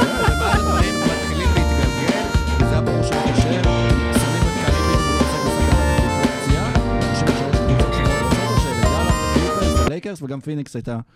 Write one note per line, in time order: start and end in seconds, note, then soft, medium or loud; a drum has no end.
0.00 0.24 A#2 medium
0.00 0.15 A3 medium
0.00 0.25 A#3 medium
0.00 0.15 D4 medium
0.00 0.25 F4 medium
0.00 0.15 F4 medium
0.00 0.26 A4 medium
0.00 0.16 A4 medium
0.00 0.29 D5 medium
0.00 0.56 F5 loud
0.00 snare loud
0.00 clap loud
0.00 closed hi-hat medium
0.00 tambourine medium
0.15 muted upright bass stroke soft
0.27 0.47 D2 medium
0.27 kick medium
0.27 closed hi-hat medium
0.40 closed hi-hat soft
0.53 0.73 D#2 loud
0.53 1.27 D#3 medium
0.53 0.74 A#3 medium
0.53 0.74 D#4 medium
0.53 0.74 G4 medium
0.53 0.75 D5 medium
0.53 0.80 D#5 loud
0.53 kick medium
0.53 closed hi-hat medium
0.53 tambourine soft
0.78 0.99 D#3 medium
0.78 1.36 A#3 medium
0.78 1.36 D#4 medium
0.78 1.36 G4 medium
0.78 0.86 C5 medium
0.78 1.28 D5 loud
0.78 kick medium
0.78 closed hi-hat medium
0.78 tambourine medium
0.86 1.39 D5 medium
1.05 1.36 D#2 medium
1.05 1.18 A#3 medium
1.05 1.18 D4 medium
1.05 1.19 G4 medium
1.05 1.19 A#4 medium
1.05 snare medium
1.05 clap medium
1.05 closed hi-hat medium
1.05 tambourine medium
1.31 2.83 A#4 medium
1.31 open hi-hat soft
1.31 tambourine soft
1.44 1.54 D#2 medium
1.44 snare soft
1.44 closed hi-hat medium
1.56 1.77 D2 medium
1.56 2.30 D3 medium
1.56 2.32 A#3 medium
1.56 2.32 F4 medium
1.56 2.33 D5 medium
1.56 2.32 A5 medium
1.56 kick loud
1.56 closed hi-hat medium
1.56 tambourine soft
1.82 2.03 F1 medium
1.82 kick medium
1.82 closed hi-hat medium
1.82 tambourine medium
1.96 snare soft
2.08 2.21 A3 medium
2.08 2.22 D4 medium
2.08 2.22 F4 medium
2.08 2.22 A4 medium
2.08 snare loud
2.08 clap medium
2.08 closed hi-hat medium
2.08 tambourine loud
2.22 muted upright bass stroke soft
2.34 2.54 D2 medium
2.34 kick medium
2.34 closed hi-hat medium
2.47 snare soft
2.47 closed hi-hat soft
2.60 2.70 A#1 loud
2.60 3.35 A#2 medium
2.60 2.81 A#3 medium
2.60 2.81 F4 medium
2.60 2.82 G4 medium
2.60 2.82 D5 medium
2.60 kick medium
2.60 tambourine soft
2.74 2.84 A#2 medium
2.86 2.97 A#2 medium
2.86 3.43 A#3 medium
2.86 3.43 F4 medium
2.86 3.44 G4 medium
2.86 2.93 C5 medium
2.86 tambourine medium
2.93 3.47 D5 medium
3.00 3.10 A#1 medium
3.12 3.25 A#3 medium
3.12 3.25 D4 medium
3.12 3.26 G4 medium
3.12 3.26 A#4 medium
3.12 3.36 G5 medium
3.12 muted upright bass stroke soft
3.12 clap medium
3.12 tambourine medium
3.25 3.35 A#1 medium
3.25 snare medium
3.38 3.58 A#2 medium
3.38 3.62 F5 medium
3.38 snare medium
3.38 tambourine medium
3.50 snare medium
3.63 3.84 A#1 loud
3.63 4.38 A#2 medium
3.63 4.40 A#3 medium
3.63 4.41 D4 medium
3.63 4.41 F4 medium
3.63 4.40 F4 medium
3.63 4.41 A#4 medium
3.63 4.41 D5 medium
3.63 4.40 A5 medium
3.63 kick loud
3.63 crash medium
3.63 tambourine soft
3.89 4.10 D2 medium
3.89 kick medium
3.89 closed hi-hat medium
3.89 tambourine medium
4.15 4.36 A#2 medium
4.15 4.29 A3 medium
4.15 4.29 D4 medium
4.15 4.30 F4 medium
4.15 4.30 A4 medium
4.15 4.46 A#4 medium
4.15 snare loud
4.15 clap medium
4.15 closed hi-hat medium
4.15 tambourine loud
4.42 4.62 F2 medium
4.42 4.69 A4 medium
4.42 kick medium
4.42 closed hi-hat medium
4.42 tambourine soft
4.55 snare soft
4.66 4.88 D#2 loud
4.66 5.42 G3 medium
4.66 5.24 A#3 medium
4.66 5.24 D#4 medium
4.66 5.25 G4 medium
4.66 5.44 G4 medium
4.66 5.44 A#4 medium
4.66 5.25 D5 medium
4.66 5.44 D5 medium
4.66 kick loud
4.66 closed hi-hat medium
4.66 tambourine soft
4.71 4.99 C5 medium
4.93 5.24 D2 medium
4.93 kick medium
4.93 closed hi-hat medium
4.93 tambourine medium
4.97 5.23 D5 loud
5.19 5.33 A#3 medium
5.19 5.33 D4 medium
5.19 5.33 G4 medium
5.19 5.33 A#4 medium
5.19 5.49 C5 medium
5.19 snare loud
5.19 clap medium
5.19 closed hi-hat medium
5.19 tambourine medium
5.45 5.56 D#2 medium
5.45 5.64 A#3 medium
5.45 5.65 D#4 medium
5.45 5.65 G4 medium
5.45 6.09 A#4 medium
5.45 5.65 D5 medium
5.45 closed hi-hat medium
5.45 tambourine medium
5.59 5.69 D#2 medium
5.59 snare soft
5.71 5.92 D2 medium
5.71 6.46 D3 medium
5.71 6.47 A#3 medium
5.71 6.48 F4 medium
5.71 6.48 C5 medium
5.71 5.78 C5 medium
5.71 6.48 A5 medium
5.71 kick loud
5.71 closed hi-hat medium
5.71 tambourine soft
5.78 6.51 D5 medium
5.98 6.18 F2 medium
5.98 kick loud
5.98 closed hi-hat medium
5.98 tambourine medium
6.08 6.85 A4 medium
6.23 6.44 D3 medium
6.23 6.37 A3 medium
6.23 6.37 D4 medium
6.23 6.37 F4 medium
6.23 6.37 A4 medium
6.23 snare loud
6.23 clap medium
6.23 closed hi-hat medium
6.23 tambourine loud
6.49 6.70 F1 medium
6.49 kick medium
6.49 closed hi-hat medium
6.64 snare soft
6.74 6.96 G1 loud
6.74 7.49 G2 medium
6.74 7.32 A#3 medium
6.74 7.51 F4 medium
6.74 7.32 F4 medium
6.74 7.51 G4 medium
6.74 7.32 G4 medium
6.74 7.51 A#4 medium
6.74 7.33 D5 medium
6.74 kick loud
6.74 closed hi-hat medium
6.74 tambourine soft
7.01 7.32 F1 medium
7.01 closed hi-hat medium
7.01 tambourine medium
7.27 7.40 A#3 medium
7.27 7.41 D4 medium
7.27 7.41 F4 medium
7.27 7.41 A#4 medium
7.27 snare loud
7.27 clap medium
7.27 closed hi-hat medium
7.27 tambourine medium
7.52 7.63 G1 medium
7.52 7.72 A#3 medium
7.52 7.72 F4 medium
7.52 7.72 G4 medium
7.52 7.73 D5 medium
7.52 kick medium
7.52 closed hi-hat medium
7.52 tambourine medium
7.66 7.76 B1 loud
7.66 snare soft
7.79 8.00 A#1 loud
7.79 8.53 A#2 medium
7.79 8.55 A#3 medium
7.79 8.55 D4 medium
7.79 8.55 F4 medium
7.79 8.55 A4 medium
7.79 8.56 A#4 medium
7.79 8.55 D5 medium
7.79 8.56 D5 medium
7.79 kick loud
7.79 closed hi-hat medium
8.05 8.26 D2 medium
8.05 8.23 A4 medium
8.05 kick medium
8.05 closed hi-hat medium
8.05 tambourine medium
8.21 8.36 A#4 medium
8.31 8.51 A#2 medium
8.31 8.44 F3 medium
8.31 8.44 A#3 medium
8.31 8.45 D4 medium
8.31 8.45 A4 medium
8.31 8.48 A4 medium
8.31 snare loud
8.31 clap loud
8.31 closed hi-hat medium
8.31 tambourine loud
8.47 8.62 C5 medium
8.57 8.77 F2 loud
8.57 8.74 A#4 medium
8.57 kick medium
8.57 closed hi-hat medium
8.72 8.84 A4 medium
8.82 9.03 D#2 loud
8.82 9.57 G3 medium
8.82 9.40 A#3 medium
8.82 9.40 D#4 medium
8.82 8.90 F4 medium
8.82 9.59 G4 medium
8.82 9.59 A#4 medium
8.82 9.00 C5 loud
8.82 9.59 D#5 loud
8.82 9.40 D#5 medium
8.82 kick medium
8.82 closed hi-hat medium
8.82 tambourine soft
8.90 9.43 G4 medium
8.98 9.12 A#4 loud
9.09 9.39 D2 medium
9.09 9.37 C5 medium
9.09 kick medium
9.09 closed hi-hat medium
9.09 tambourine medium
9.35 9.48 A#3 medium
9.35 9.48 D4 medium
9.35 9.48 G4 medium
9.35 9.49 A#4 medium
9.35 9.50 D5 medium
9.35 snare loud
9.35 clap medium
9.35 closed hi-hat medium
9.35 tambourine medium
9.49 9.63 D#5 loud
9.60 9.71 D#2 medium
9.60 9.80 A#3 medium
9.60 9.80 D#4 medium
9.60 9.80 G4 medium
9.60 9.73 D5 medium
9.60 9.80 D5 medium
9.60 closed hi-hat medium
9.60 tambourine soft
9.74 9.84 D#2 medium
9.74 9.88 D#5 medium
9.74 snare soft